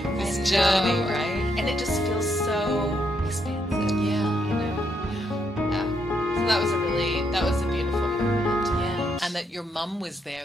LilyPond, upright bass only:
\new Staff \with { instrumentName = "Upright bass" } { \clef bass \time 7/8 \key des \major \tempo 4 = 114 des,4. aes,,4 des,4 | f,4. c,4 f,4 | aes,4. ees,4 aes,4 | bes,,4. f,4 c,4 |
des,4. aes,,4 ees,4 | }